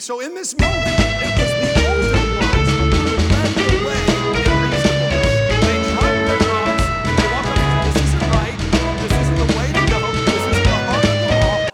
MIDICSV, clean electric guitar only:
0, 0, Header, 1, 2, 480
1, 0, Start_track
1, 0, Tempo, 386598
1, 742, Time_signature, 4, 2, 24, 8
1, 14530, End_track
2, 0, Start_track
2, 0, Title_t, "Clean electric guitar"
2, 0, Program_c, 0, 27
2, 745, Note_on_c, 0, 40, 58
2, 752, Note_on_c, 0, 47, 75
2, 1030, Note_off_c, 0, 40, 0
2, 1033, Note_off_c, 0, 47, 0
2, 1065, Note_on_c, 0, 40, 55
2, 1070, Note_on_c, 0, 47, 64
2, 1209, Note_off_c, 0, 40, 0
2, 1211, Note_off_c, 0, 47, 0
2, 1232, Note_on_c, 0, 40, 66
2, 1235, Note_on_c, 0, 47, 72
2, 1514, Note_off_c, 0, 40, 0
2, 1515, Note_off_c, 0, 47, 0
2, 1546, Note_on_c, 0, 40, 62
2, 1552, Note_on_c, 0, 47, 68
2, 1689, Note_off_c, 0, 40, 0
2, 1693, Note_off_c, 0, 47, 0
2, 1704, Note_on_c, 0, 40, 65
2, 1714, Note_on_c, 0, 49, 76
2, 1990, Note_off_c, 0, 40, 0
2, 1995, Note_off_c, 0, 49, 0
2, 2023, Note_on_c, 0, 40, 64
2, 2029, Note_on_c, 0, 49, 66
2, 2168, Note_off_c, 0, 40, 0
2, 2171, Note_off_c, 0, 49, 0
2, 2183, Note_on_c, 0, 40, 66
2, 2189, Note_on_c, 0, 47, 86
2, 2469, Note_off_c, 0, 40, 0
2, 2472, Note_off_c, 0, 47, 0
2, 2505, Note_on_c, 0, 40, 51
2, 2512, Note_on_c, 0, 47, 58
2, 2649, Note_off_c, 0, 40, 0
2, 2652, Note_off_c, 0, 47, 0
2, 2666, Note_on_c, 0, 45, 57
2, 2673, Note_on_c, 0, 52, 77
2, 2951, Note_off_c, 0, 45, 0
2, 2955, Note_off_c, 0, 52, 0
2, 2987, Note_on_c, 0, 45, 63
2, 2996, Note_on_c, 0, 52, 69
2, 3130, Note_off_c, 0, 45, 0
2, 3134, Note_off_c, 0, 52, 0
2, 3151, Note_on_c, 0, 45, 69
2, 3160, Note_on_c, 0, 52, 83
2, 3433, Note_off_c, 0, 45, 0
2, 3438, Note_off_c, 0, 52, 0
2, 3469, Note_on_c, 0, 45, 70
2, 3476, Note_on_c, 0, 52, 70
2, 3611, Note_off_c, 0, 45, 0
2, 3614, Note_off_c, 0, 52, 0
2, 3628, Note_on_c, 0, 45, 72
2, 3634, Note_on_c, 0, 54, 80
2, 3912, Note_off_c, 0, 45, 0
2, 3915, Note_off_c, 0, 54, 0
2, 3942, Note_on_c, 0, 45, 60
2, 3946, Note_on_c, 0, 54, 68
2, 4087, Note_off_c, 0, 45, 0
2, 4089, Note_off_c, 0, 54, 0
2, 4106, Note_on_c, 0, 45, 68
2, 4115, Note_on_c, 0, 52, 81
2, 4391, Note_off_c, 0, 45, 0
2, 4395, Note_off_c, 0, 52, 0
2, 4426, Note_on_c, 0, 45, 55
2, 4434, Note_on_c, 0, 52, 62
2, 4569, Note_off_c, 0, 45, 0
2, 4574, Note_off_c, 0, 52, 0
2, 5071, Note_on_c, 0, 52, 77
2, 5076, Note_on_c, 0, 56, 79
2, 5080, Note_on_c, 0, 59, 83
2, 5081, Note_on_c, 0, 64, 82
2, 5433, Note_off_c, 0, 52, 0
2, 5436, Note_off_c, 0, 56, 0
2, 5438, Note_off_c, 0, 59, 0
2, 5439, Note_off_c, 0, 64, 0
2, 5546, Note_on_c, 0, 52, 68
2, 5553, Note_on_c, 0, 56, 69
2, 5553, Note_on_c, 0, 59, 76
2, 5558, Note_on_c, 0, 64, 78
2, 5911, Note_off_c, 0, 52, 0
2, 5914, Note_off_c, 0, 59, 0
2, 5915, Note_off_c, 0, 56, 0
2, 5917, Note_off_c, 0, 64, 0
2, 6356, Note_on_c, 0, 64, 72
2, 6358, Note_on_c, 0, 59, 66
2, 6364, Note_on_c, 0, 56, 61
2, 6370, Note_on_c, 0, 52, 59
2, 6511, Note_off_c, 0, 59, 0
2, 6511, Note_off_c, 0, 64, 0
2, 6514, Note_off_c, 0, 56, 0
2, 6517, Note_off_c, 0, 52, 0
2, 6986, Note_on_c, 0, 45, 79
2, 6992, Note_on_c, 0, 57, 83
2, 6996, Note_on_c, 0, 61, 83
2, 7000, Note_on_c, 0, 64, 82
2, 7351, Note_off_c, 0, 45, 0
2, 7354, Note_off_c, 0, 57, 0
2, 7356, Note_off_c, 0, 61, 0
2, 7358, Note_off_c, 0, 64, 0
2, 7477, Note_on_c, 0, 45, 66
2, 7478, Note_on_c, 0, 57, 70
2, 7487, Note_on_c, 0, 61, 80
2, 7491, Note_on_c, 0, 64, 71
2, 7836, Note_off_c, 0, 45, 0
2, 7837, Note_off_c, 0, 57, 0
2, 7841, Note_off_c, 0, 61, 0
2, 7843, Note_off_c, 0, 64, 0
2, 8266, Note_on_c, 0, 64, 78
2, 8273, Note_on_c, 0, 61, 74
2, 8275, Note_on_c, 0, 57, 76
2, 8281, Note_on_c, 0, 45, 55
2, 8425, Note_off_c, 0, 64, 0
2, 8428, Note_off_c, 0, 61, 0
2, 8430, Note_off_c, 0, 57, 0
2, 8433, Note_off_c, 0, 45, 0
2, 8916, Note_on_c, 0, 52, 79
2, 8923, Note_on_c, 0, 56, 83
2, 8929, Note_on_c, 0, 59, 89
2, 8932, Note_on_c, 0, 64, 90
2, 9275, Note_off_c, 0, 52, 0
2, 9279, Note_off_c, 0, 56, 0
2, 9282, Note_off_c, 0, 59, 0
2, 9284, Note_off_c, 0, 64, 0
2, 9396, Note_on_c, 0, 52, 69
2, 9404, Note_on_c, 0, 56, 70
2, 9405, Note_on_c, 0, 59, 83
2, 9413, Note_on_c, 0, 64, 80
2, 9755, Note_off_c, 0, 52, 0
2, 9759, Note_off_c, 0, 56, 0
2, 9760, Note_off_c, 0, 59, 0
2, 9764, Note_off_c, 0, 64, 0
2, 10192, Note_on_c, 0, 59, 63
2, 10193, Note_on_c, 0, 64, 77
2, 10201, Note_on_c, 0, 56, 63
2, 10206, Note_on_c, 0, 52, 62
2, 10443, Note_off_c, 0, 59, 0
2, 10444, Note_off_c, 0, 64, 0
2, 10448, Note_off_c, 0, 56, 0
2, 10450, Note_off_c, 0, 52, 0
2, 10833, Note_on_c, 0, 52, 80
2, 10839, Note_on_c, 0, 56, 77
2, 10840, Note_on_c, 0, 59, 81
2, 10845, Note_on_c, 0, 64, 93
2, 11194, Note_off_c, 0, 52, 0
2, 11197, Note_off_c, 0, 56, 0
2, 11197, Note_off_c, 0, 59, 0
2, 11200, Note_off_c, 0, 64, 0
2, 11304, Note_on_c, 0, 52, 70
2, 11308, Note_on_c, 0, 56, 73
2, 11315, Note_on_c, 0, 59, 79
2, 11317, Note_on_c, 0, 64, 73
2, 11670, Note_off_c, 0, 52, 0
2, 11672, Note_off_c, 0, 56, 0
2, 11675, Note_off_c, 0, 59, 0
2, 11676, Note_off_c, 0, 64, 0
2, 12095, Note_on_c, 0, 64, 76
2, 12099, Note_on_c, 0, 59, 71
2, 12107, Note_on_c, 0, 52, 63
2, 12109, Note_on_c, 0, 56, 66
2, 12260, Note_off_c, 0, 64, 0
2, 12261, Note_off_c, 0, 59, 0
2, 12266, Note_off_c, 0, 52, 0
2, 12266, Note_off_c, 0, 56, 0
2, 12744, Note_on_c, 0, 47, 84
2, 12746, Note_on_c, 0, 54, 82
2, 12755, Note_on_c, 0, 59, 78
2, 12758, Note_on_c, 0, 63, 85
2, 13110, Note_off_c, 0, 47, 0
2, 13111, Note_off_c, 0, 54, 0
2, 13115, Note_off_c, 0, 59, 0
2, 13117, Note_off_c, 0, 63, 0
2, 13223, Note_on_c, 0, 47, 72
2, 13230, Note_on_c, 0, 54, 73
2, 13237, Note_on_c, 0, 59, 83
2, 13240, Note_on_c, 0, 63, 72
2, 13589, Note_off_c, 0, 47, 0
2, 13593, Note_off_c, 0, 54, 0
2, 13596, Note_off_c, 0, 59, 0
2, 13597, Note_off_c, 0, 63, 0
2, 14017, Note_on_c, 0, 63, 77
2, 14023, Note_on_c, 0, 59, 70
2, 14029, Note_on_c, 0, 54, 61
2, 14034, Note_on_c, 0, 47, 60
2, 14276, Note_off_c, 0, 63, 0
2, 14279, Note_off_c, 0, 59, 0
2, 14282, Note_off_c, 0, 54, 0
2, 14284, Note_off_c, 0, 47, 0
2, 14530, End_track
0, 0, End_of_file